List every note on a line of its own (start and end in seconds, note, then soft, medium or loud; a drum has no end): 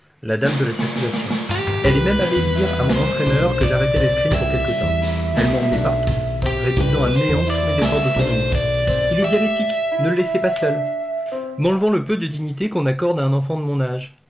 0.44 snare medium
0.79 snare medium
0.96 snare medium
1.14 snare medium
1.30 snare medium
1.49 1.86 G4 medium
1.49 mid tom medium
1.67 mid tom loud
1.84 2.16 C2 medium
1.84 2.24 G4 medium
1.84 2.94 B4 loud
1.84 kick medium
1.84 closed hi-hat medium
2.20 3.19 G3 medium
2.20 3.19 C4 medium
2.20 3.18 E4 medium
2.20 snare soft
2.20 closed hi-hat medium
2.36 2.90 E2 medium
2.55 2.95 E4 medium
2.55 snare soft
2.55 closed hi-hat medium
2.90 3.06 C2 medium
2.90 snare loud
2.90 closed hi-hat medium
2.95 3.65 C5 medium
3.26 4.21 B1 medium
3.26 3.50 G3 medium
3.26 3.50 C4 medium
3.26 3.66 D4 medium
3.26 3.50 E4 medium
3.26 closed hi-hat medium
3.61 4.34 D5 medium
3.61 kick medium
3.61 closed hi-hat medium
3.96 4.16 C4 medium
3.96 kick medium
3.96 closed hi-hat medium
4.30 4.63 C2 medium
4.30 5.29 G3 medium
4.30 5.29 C4 medium
4.30 5.29 E4 medium
4.30 4.71 G4 medium
4.30 6.39 E5 loud
4.30 kick medium
4.30 closed hi-hat medium
4.67 closed hi-hat medium
4.83 5.37 E2 medium
5.02 5.41 E4 medium
5.02 snare soft
5.02 closed hi-hat medium
5.36 5.53 C2 medium
5.36 5.86 G3 medium
5.36 5.86 C4 medium
5.36 5.86 E4 medium
5.36 snare loud
5.36 closed hi-hat medium
5.72 6.66 B1 medium
5.72 6.12 D4 medium
5.72 closed hi-hat medium
6.07 kick medium
6.07 closed hi-hat medium
6.42 6.62 C4 medium
6.42 kick medium
6.42 closed hi-hat soft
6.46 6.80 G4 medium
6.76 7.08 C2 medium
6.76 7.17 G4 medium
6.76 kick loud
6.76 closed hi-hat medium
6.80 7.15 B4 medium
7.12 closed hi-hat medium
7.16 7.47 C5 medium
7.29 7.81 E2 medium
7.47 7.87 E4 medium
7.47 7.85 D5 medium
7.47 closed hi-hat medium
7.81 7.97 C2 medium
7.81 8.20 E5 medium
7.81 snare loud
7.81 closed hi-hat medium
8.16 9.11 B1 medium
8.16 8.56 D4 medium
8.16 8.51 C5 medium
8.16 closed hi-hat medium
8.52 9.24 D5 medium
8.52 kick medium
8.52 closed hi-hat medium
8.87 9.07 C4 medium
8.87 kick medium
8.87 closed hi-hat medium
9.22 9.62 G4 medium
9.22 11.29 E5 medium
9.92 10.31 E4 medium
10.62 11.01 D4 medium
11.32 11.51 C4 medium